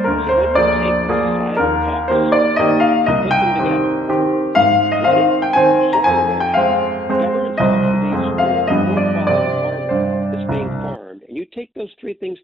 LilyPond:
<<
  \new Staff \with { instrumentName = "Grand piano" } { \time 3/4 \key c \minor \tempo 4 = 117 bes'8 c''8 d''2 | bes'4 c''8 d''8 ees''8 f''8 | ees''8 g''2~ g''8 | f''8. ees''16 f''8. g''16 aes''8. bes''16 |
aes''8. g''16 f''4. r8 | ees''4. f''8 ees''8 d''8 | d''4 c''4. r8 | }
  \new Staff \with { instrumentName = "Grand piano" } { \time 3/4 \key c \minor d,4 <f bes aes'>4 <f bes aes'>4 | ees,4 <ees bes g'>4 <ees bes g'>4 | c,4 <ees c' g'>4 <ees c' g'>4 | aes,4 <ees c' c''>4 <ees c' c''>4 |
f,4 <aes c' c''>4 <aes c' c''>4 | <c, g c' c''>4 <f, aes c' c''>4 <g, f b g'>4 | <c c' g'>4 g,4 c,4 | }
>>